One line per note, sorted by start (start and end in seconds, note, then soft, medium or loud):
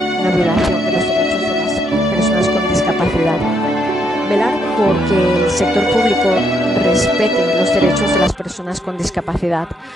0.00 0.39 D2 soft
0.00 1.87 A3 soft
0.00 0.18 D4 soft
0.00 0.92 F#4 soft
0.00 1.87 F#4 soft
0.00 1.88 D5 soft
0.00 0.43 F#5 medium
0.18 0.58 D4 soft
0.43 0.82 A2 soft
0.43 1.92 E5 medium
0.68 1.07 D4 soft
0.92 1.32 F#4 soft
1.17 1.57 D4 soft
1.41 1.81 F#4 soft
1.67 2.06 D4 soft
1.91 3.35 D2 soft
1.91 4.82 A3 soft
1.91 4.82 F#4 soft
1.91 3.00 D5 medium
1.91 7.77 D5 soft
2.15 2.55 A3 soft
2.40 2.80 F#4 soft
2.65 3.04 D4 soft
2.89 3.29 F#4 soft
3.03 3.39 B4 medium
3.15 3.54 D4 soft
3.39 3.79 A2 soft
3.39 4.86 A4 medium
3.64 4.03 D4 soft
3.88 4.27 F#4 soft
4.12 4.52 D4 soft
4.36 4.76 F#4 soft
4.62 4.86 D4 soft
4.85 6.32 E2 soft
4.85 8.27 B3 soft
4.85 7.81 G4 soft
4.85 5.62 B4 medium
5.11 5.52 D4 soft
5.36 5.77 B4 soft
5.62 6.02 D4 soft
5.62 6.35 F#5 medium
5.86 6.26 B4 soft
6.11 6.51 D4 soft
6.36 6.75 B2 soft
6.36 7.81 E5 medium
6.61 6.99 D4 soft
6.84 7.23 B4 soft
7.08 7.48 D4 soft
7.32 7.72 B4 soft
7.57 7.81 D4 soft
7.80 8.27 D2 medium
7.80 8.27 D4 soft
7.80 8.27 A4 soft
7.80 8.27 D5 medium
8.05 8.27 D4 soft